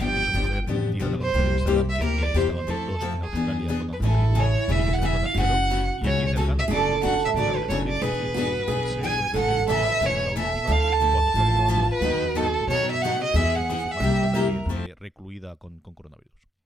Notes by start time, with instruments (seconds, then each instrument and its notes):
0.00 upright bass G1, steel-string acoustic guitar D3 F3 B3 D4 G4, violin G5
0.33 upright bass G1, steel-string acoustic guitar D3 F3 B3 D4 G4
0.67 upright bass A1, steel-string acoustic guitar D3 F3 B3 D4 G4
1.00 upright bass B1, steel-string acoustic guitar D3 F3 B3 D4 G4
1.22 violin C5
1.34 upright bass C2, steel-string acoustic guitar C3 G3 A#3 E4 G4
1.66 upright bass C2, steel-string acoustic guitar C3 G3 A#3 E4 G4
1.89 violin E5
2.00 upright bass D2, steel-string acoustic guitar C3 G3 A#3 E4 G4
2.04 violin A#4
2.23 violin D5
2.34 upright bass E2, steel-string acoustic guitar C3 G3 A#3 E4 G4, violin C5
2.55 violin C5
2.67 upright bass F2, steel-string acoustic guitar F3 A3 C4 E4 A4, violin A4
3.01 steel-string acoustic guitar F3 A3 C4 E4 A4
3.23 violin G#4
3.33 upright bass E2, steel-string acoustic guitar E3 B3 D4 G#4
3.68 steel-string acoustic guitar E3 B3 D4 G#4
3.93 violin B4
4.00 upright bass A1, steel-string acoustic guitar C#3 E3 A3 C#4 E4 G#4
4.06 violin A4
4.35 steel-string acoustic guitar C#3 E3 A3 C#4 G#4
4.40 violin C#5
4.68 upright bass E1, steel-string acoustic guitar C#3 E3 A3 C#4 G#4, violin E5
4.93 violin F#5
5.02 steel-string acoustic guitar C#3 E3 A3 C#4 G#4, violin E5
5.26 violin F5
5.34 upright bass F#1, steel-string acoustic guitar C#3 E3 A3 C#4 F#4
5.40 violin F#5
5.70 steel-string acoustic guitar C#3 E3 A3 C#4 F#4
6.01 upright bass C#2, steel-string acoustic guitar C#3 E3 A3 C#4 F#4
6.06 violin C#5
6.27 violin C#5
6.36 steel-string acoustic guitar C#3 E3 A3 C#4 F#4, violin A4
6.59 violin E5
6.68 upright bass F#1, steel-string acoustic guitar C#3 F#3 A3 D4 A4
6.72 steel-string acoustic guitar F#4, violin D5
7.02 steel-string acoustic guitar C#3 F#3 A3 D4 F#4, violin F#5
7.25 violin E5
7.34 upright bass G#1, steel-string acoustic guitar C#3 F#3 A3 F#4, violin D5
7.38 steel-string acoustic guitar D4
7.56 violin B4
7.68 upright bass F#1, steel-string acoustic guitar C#3 F#3 A3 D4 F#4, violin C#5
7.88 violin D5
8.02 upright bass E1, steel-string acoustic guitar E3 B3 D4 G#4, violin B4
8.34 steel-string acoustic guitar E3 B3 D4 F#4 G#4
8.68 upright bass B1, steel-string acoustic guitar E3 B3 D4 G#4
9.03 steel-string acoustic guitar E3 B3 D4 G#4, violin G#5
9.34 upright bass A1, steel-string acoustic guitar C#3 E3 A3 C#4 A4
9.39 violin F#5
9.68 steel-string acoustic guitar C#3 E3 A3 C#4 A4 B4, violin E5
10.01 upright bass E1, steel-string acoustic guitar C#3 E3 A3 C#4 A4
10.06 violin C#5
10.36 steel-string acoustic guitar C#3 E3 A3 C#4 A4, violin E5
10.67 upright bass D2, steel-string acoustic guitar D3 F3 A3 E4 A4
10.72 violin F5
10.93 violin A5
11.00 steel-string acoustic guitar D3 F3 A3 E4
11.34 upright bass A1, steel-string acoustic guitar D3 F3 A3 E4 F4
11.68 steel-string acoustic guitar D3 F3 A3 E4
11.91 violin B4
12.01 upright bass D#2, steel-string acoustic guitar D#3 F#3 B3 D#4 F#4 A4
12.35 steel-string acoustic guitar D#3 F#3 B3 D#4 A4, violin A4
12.67 upright bass B2, steel-string acoustic guitar D#3 F#3 B3 D#4, violin C#5
12.71 steel-string acoustic guitar A4
12.91 violin E5
13.02 steel-string acoustic guitar D#3 F#3 B3 D#4 A4, violin F#5
13.24 violin D#5
13.34 upright bass E2, steel-string acoustic guitar E3 G#3 B3 E4 G#4, violin E5
13.38 steel-string acoustic guitar G#4
13.56 violin F#5
13.70 steel-string acoustic guitar E3 G#3 B3 E4 G#4
13.91 violin E5
14.00 upright bass C2, steel-string acoustic guitar C3 G3 A#3 E4 G4
14.04 steel-string acoustic guitar G4
14.34 steel-string acoustic guitar C3 G3 A#3 E4 G4 A#4
14.66 upright bass F2, steel-string acoustic guitar F3 A3
14.70 steel-string acoustic guitar C4 E4 A4